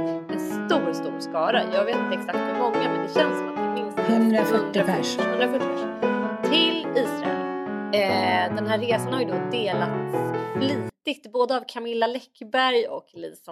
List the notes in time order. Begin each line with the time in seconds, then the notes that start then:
Already playing: E3 E4
0.29 F#3 D#4
0.50 G#3
0.71 E3 C#4
1.52 F#3 A3
1.73 C#5
1.92 G#3 B3 B4
2.33 A3 C#4 A4
2.54 G#4
2.74 E3 C#4 A4
3.15 F#3 D4 B4
3.56 G#3 G#4
3.97 F#3 E4 A4
4.37 E3 D4 B4
4.77 F3 C#4 C#5
4.97 B3
5.19 F#3 A3 D5
5.39 B3
5.60 F3 C#4 C#5
5.81 A3
6.02 G#3 B3 B4
6.23 A3
6.43 F#3 B3 A4
6.84 E3 C#4 G#4
7.05 D4
7.24 F#3 C#4 F#4
7.66 G#3
8.08 G#2 B3 E4 G#4
8.28 A3
8.50 A2 G#3
8.90 B2 F#3
9.12 E3
9.31 D3 F#3
9.72 C#3 G#3 E4 A4
9.94 F#4
10.13 B2 E3 G#4 B4
10.34 A4
10.55 A2 F#3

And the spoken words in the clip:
en stor, stor skara. Jag vet inte exakt hur många, men det känns som att det är minst det. 140 pers. 140 pers. Till Israel. Eh, den här resan har ju då delats flitigt både av Camilla Läckberg och Lisa